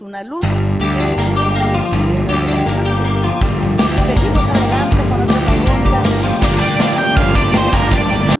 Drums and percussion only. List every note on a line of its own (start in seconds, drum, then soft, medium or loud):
3.41 kick loud
3.41 open hi-hat soft
3.79 snare loud
3.79 open hi-hat soft
3.98 kick medium
4.16 kick loud
4.16 open hi-hat soft
4.35 kick medium
4.55 snare loud
4.55 open hi-hat medium
4.92 kick medium
4.92 open hi-hat soft
5.30 snare loud
5.30 open hi-hat soft
5.48 kick medium
5.67 kick loud
5.67 open hi-hat soft
5.86 kick medium
6.05 snare loud
6.05 open hi-hat soft
6.42 kick loud
6.42 crash medium
6.61 open hi-hat soft
6.80 snare loud
6.80 open hi-hat medium
6.98 open hi-hat soft
7.17 kick loud
7.17 open hi-hat medium
7.35 kick medium
7.35 open hi-hat medium
7.53 snare loud
7.53 open hi-hat medium
7.73 kick medium
7.73 open hi-hat soft
7.92 kick loud
7.92 open hi-hat medium
8.10 open hi-hat soft
8.28 snare loud
8.28 open hi-hat medium